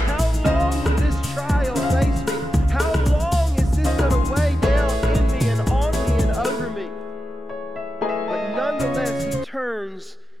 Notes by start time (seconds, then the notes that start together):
Already playing: G#1 A3 E4 G#4 B4 E5
0.07 high conga, shaker
0.19 A1, open hi-hat, shaker
0.34 high conga, shaker
0.44 C#2 C#3 C#4 F4 C5 D#5, kick, low conga, shaker
0.60 high conga, shaker
0.72 open hi-hat, shaker
0.85 C#2, cross-stick, high conga, shaker
0.98 kick, low conga, shaker
1.11 high conga, shaker
1.24 C#3, open hi-hat, low conga, shaker
1.38 shaker
1.49 C#2, kick, shaker
1.64 shaker
1.75 C#3 C#4 F4 C5 E5, open hi-hat, high conga, shaker
1.83 F5
1.90 D#2, shaker
2.02 kick, low conga, shaker
2.16 high conga, shaker
2.27 cross-stick, open hi-hat, shaker
2.42 high conga
2.54 C#2, kick, low conga, shaker
2.68 high conga, shaker
2.80 cross-stick, open hi-hat, shaker
2.94 C2, cross-stick, high conga, shaker
3.06 kick, low conga, shaker
3.20 high conga, shaker
3.32 C#2, open hi-hat, low conga, shaker
3.47 shaker
3.58 C#2, kick, shaker
3.73 C#2, shaker
3.84 D#3 C#4 F4 C5 D#5 F5, open hi-hat, high conga, shaker
3.99 C2 G#5, cross-stick, shaker
4.10 C6, kick, low conga, shaker
4.25 high conga, shaker
4.36 D#2, open hi-hat, shaker
4.51 high conga
4.62 A1 A3 E4 G#4 B4 C#5, kick, low conga, shaker
4.77 high conga, shaker
4.89 open hi-hat, shaker
5.03 A1, cross-stick, high conga, shaker
5.15 kick, low conga, shaker
5.28 high conga, shaker
5.41 A2, open hi-hat, low conga, shaker
5.55 shaker
5.67 A1, kick, shaker
5.82 shaker
5.92 A3 E4 G#4 B4 C#5, open hi-hat, high conga, shaker
6.07 C#2, shaker
6.19 kick, low conga, shaker
6.33 high conga, shaker
6.45 cross-stick, open hi-hat, shaker
6.60 high conga
7.49 C#5
7.76 E5
8.01 A3 E4 G#4 B4 D#5 G#5
8.09 E5
8.28 D#5 A5
8.54 D#5 G#5
8.79 C#3 C#4 F4 C#5 D#5, low conga, shaker
8.94 high conga, shaker
9.06 shaker
9.20 high conga, shaker
9.32 C5, low conga, shaker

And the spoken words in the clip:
How long will this trial face me? How long is this going to weigh down in me and on me and over me? But nonetheless, he turns